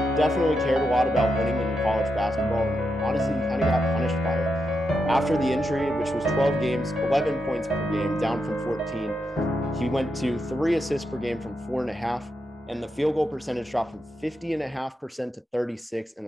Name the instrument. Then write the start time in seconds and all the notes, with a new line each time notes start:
grand piano
Already playing: C#2 C#3 B4 C#5 F#5
0.15 C#5
0.37 B4
0.56 C#5
0.76 F#5
0.96 C#5
1.16 C#2 E5
1.36 C#5
1.57 B4
1.77 C#5
1.98 E5
2.18 C#5
2.38 G#2 E5
2.58 C#5
2.78 B4
2.99 C#5
3.19 E5
3.41 C#5
3.61 E2 E5
3.82 C#5
4.04 B4
4.25 C#5
4.46 E5
4.68 C#5
4.89 F#1 D5
5.06 D4
5.11 A4
5.34 G#4
5.57 D5
5.79 A4
5.90 D4
6.02 D5
6.25 G#1 D#5
6.42 D#4
6.49 C#5
6.72 B4
6.96 C#5
7.20 D#5
7.45 C#5
7.70 G#1 D#5
7.90 D#4
7.97 C5
8.23 A4
8.50 C5
8.79 D#5
9.08 C5
9.36 C#2 G#2 E3 G#3 C#4 E4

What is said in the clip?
Definitely cared a lot about winning in college basketball and honestly mm-hmm. kind of got punished by it. After the injury, which was 12 games, 11 points per game, down from 14, he went to three assists per game from four and a half. And the field goal percentage dropped from 50 and a half percent to 36, and